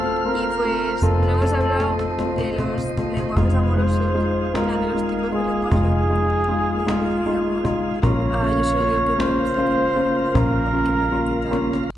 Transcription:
Already playing: F1 C3 A3 C4 F4 A4 F5
0.25 A3 C4 F4 A#4
0.64 A3 C4 F4
1.02 F1 A3 C4 D#4 F4 A4, cajon slap
1.23 cajon slap
1.41 A3 C4 F4, cajon slap
1.61 cajon slap
1.80 A3 C4 F4, cajon slap
1.99 cajon slap
2.19 A3 C4 F4, cajon slap
2.38 cajon bass
2.58 A3 C4 F4, cajon bass
2.78 cajon bass
2.97 A3 C4 F4, cajon bass
3.17 cajon bass
3.36 F1 D#3 G#3 D#4 F4 C5, cajon bass
3.76 G#3 D#4 F4, cajon slap
4.14 G#3 D#4 F4, cajon slap
4.54 G#3 D#4 F4 A#4, cajon slap
4.93 G#3 D#4 F4, cajon slap
5.31 G#3 D#4 F4 G#4, cajon slap
5.71 F1 G#3 D#4 F4 G#4, cajon bass
6.10 G#3 D#4 F4, cajon slap
6.48 G#3 D#4 F4, cajon slap
6.86 G#3 D#4 F4, cajon slap
7.25 G#3 D#4 F4, cajon slap
7.64 G#3 D#4 F4, cajon bass
8.02 A#1 C#3 A#3 C#4 F4 C#5, cajon bass
8.41 A#3 C#4 F4, cajon slap
8.80 A#3 C#4 F4, cajon slap
9.18 A#3 C#4 F4 C5, cajon slap
9.58 A#3 C#4 F4, cajon slap
9.96 A#3 C#4 F4, cajon slap
10.34 A#1 A#3 C#4 F4 A#4, cajon bass
10.73 A#3 C#4 F4, cajon slap
11.12 A#3 C#4 F4, cajon slap
11.51 A#3 C#4 F4, cajon slap
11.73 cajon slap

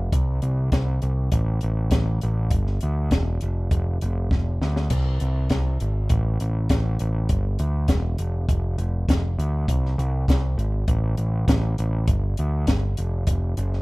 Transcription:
0.12 C2, kick, closed hi-hat
0.42 C2, closed hi-hat
0.72 C2, kick, snare, closed hi-hat
1.02 C2, closed hi-hat
1.32 A1, kick, closed hi-hat
1.61 A1, closed hi-hat
1.91 A1, kick, snare, closed hi-hat
2.21 A1, closed hi-hat
2.51 G1, kick, closed hi-hat
2.67 snare
2.81 D2, closed hi-hat
3.11 E1, kick, snare, closed hi-hat
3.41 F1, closed hi-hat
3.71 F1, kick, closed hi-hat
4.01 F1, closed hi-hat
4.31 F1, kick, snare
4.61 D2, snare
4.76 snare
4.90 C2, kick, closed hi-hat, crash
5.20 C2, closed hi-hat
5.50 C2, kick, snare, closed hi-hat
5.80 G#1, closed hi-hat
6.09 A1, kick, closed hi-hat
6.40 A1, closed hi-hat
6.69 A1, kick, snare, closed hi-hat
6.99 A1, closed hi-hat
7.29 G1, kick, closed hi-hat
7.59 D2, closed hi-hat
7.88 E1, kick, snare, closed hi-hat
8.18 F1, closed hi-hat
8.49 F1, kick, closed hi-hat
8.78 F1, closed hi-hat
9.09 F1, kick, snare, closed hi-hat
9.39 D2, closed hi-hat
9.68 C2, kick, closed hi-hat
9.86 snare
9.98 C2, closed hi-hat
10.28 C2, kick, snare, closed hi-hat
10.57 G#1, closed hi-hat
10.88 A1, kick, closed hi-hat
11.17 A1, closed hi-hat
11.47 A1, kick, snare, closed hi-hat
11.78 A1, closed hi-hat
12.08 G1, kick, closed hi-hat
12.37 D2, closed hi-hat
12.67 G1, kick, snare, closed hi-hat
12.97 F1, closed hi-hat
13.27 F1, kick, closed hi-hat
13.57 F#1, closed hi-hat
13.73 snare

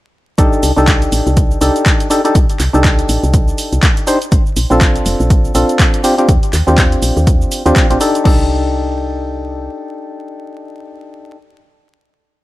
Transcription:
0.38 C2 D4 D#4 G4 A4, kick, closed hi-hat, shaker
0.53 shaker
0.63 C2, open hi-hat, shaker
0.77 C2 D4 D#4 G4 A4, shaker
0.88 kick, clap, closed hi-hat, shaker
1.02 closed hi-hat, shaker
1.12 A1, open hi-hat, shaker
1.27 C2, shaker
1.37 kick, closed hi-hat, shaker
1.51 shaker
1.61 C2 D4 D#4 G4 A4, open hi-hat, shaker
1.76 closed hi-hat, shaker
1.86 kick, clap, closed hi-hat, shaker
2.00 closed hi-hat, shaker
2.10 D4 D#4 G4 A4, open hi-hat, shaker
2.25 D4 D#4 G4 A4, closed hi-hat, shaker
2.35 C2, kick, closed hi-hat, shaker
2.50 closed hi-hat, shaker
2.60 C2, clap, open hi-hat, shaker
2.73 C2 D4 D#4 G4 A4, shaker
2.84 kick, clap, closed hi-hat, shaker
2.99 closed hi-hat, shaker
3.09 A1, open hi-hat, shaker
3.23 C2, shaker
3.34 kick, closed hi-hat, shaker
3.48 shaker
3.58 open hi-hat, shaker
3.73 C2, closed hi-hat, shaker
3.83 kick, clap, closed hi-hat, shaker
3.97 closed hi-hat, shaker
4.07 D4 D#4 G4 C5, open hi-hat, shaker
4.22 closed hi-hat, shaker
4.32 A#1, kick, closed hi-hat, shaker
4.46 shaker
4.57 A#1, open hi-hat, shaker
4.70 A#1 C4 D4 F4 A4, shaker
4.81 kick, clap, closed hi-hat, shaker
4.96 closed hi-hat, shaker
5.06 F1, open hi-hat, shaker
5.20 A#1, shaker
5.30 kick, closed hi-hat, shaker
5.45 shaker
5.54 A#1 C4 D4 F4 A4, open hi-hat, shaker
5.69 closed hi-hat, shaker
5.79 kick, clap, closed hi-hat, shaker
5.94 closed hi-hat, shaker
6.04 C4 D4 F4 G4, open hi-hat, shaker
6.18 C4 D4 F4 G4, closed hi-hat, shaker
6.29 D#2, kick, closed hi-hat, shaker
6.43 closed hi-hat, shaker
6.53 D#2, clap, open hi-hat, shaker
6.67 D#2 C4 D4 F4 G4, shaker
6.78 kick, clap, closed hi-hat, shaker
6.92 closed hi-hat, shaker
7.02 A#1, open hi-hat, shaker
7.17 D#2, shaker
7.27 kick, closed hi-hat, shaker
7.41 shaker
7.52 open hi-hat, shaker
7.66 D#2 C4 D4 F4 G4, closed hi-hat, shaker
7.76 kick, clap, closed hi-hat, shaker
7.90 A#1 C4 D4 F4 G4, closed hi-hat, shaker
8.00 D4 D#4 G4 A4, open hi-hat, shaker
8.15 closed hi-hat, shaker
8.24 C2 D4 D#4 G4 A4, kick, crash

